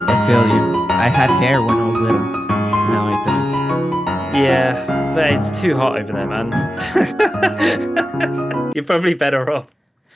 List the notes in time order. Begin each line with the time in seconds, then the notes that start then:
0.08 G#2 A#5
0.34 B5
0.49 F3 G#3 C#4 A#5
0.74 B5
0.89 F#2 A#5
1.14 G#5
1.28 F#3 C#4 F#4 B5
1.54 A#5
1.69 A#2 C#6
1.95 D#6
2.10 F#3 C#4 F#4 C#6
2.34 D#6
2.49 G#2 C#6
2.73 C6
2.88 F#3 D#4 G#4
3.12 G#5
3.27 C#3 A#5
3.53 B5
3.69 F3 D#4 B4 C#6
3.92 B5
4.07 F#2 A#5
4.34 G#5
4.48 F#3 C#4 A#4 F#5
4.73 D#5
4.88 C#2 C#3 F5
5.29 G#1 G#2
5.71 G#3 C#4 G#4
6.12 C#2 C#3
6.52 F#2 A#3 G#5 G#6
6.77 F#5 C#6 F#6
6.94 A#3 C#4 F#4
7.19 F5 F6
7.34 G#2 D#5 D#6
7.59 C#5 G#5 C#6
7.73 B3 C#4 F4
7.98 F5 C#6 F6
8.14 C#3 F4
8.38 D#5 D#6
8.54 B3 C#4 D#4 B4 B5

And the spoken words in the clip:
I But, feel um, you. I had hair when I was little. Now I don't. Yeah, but it's too hot over there, man. You're probably better off.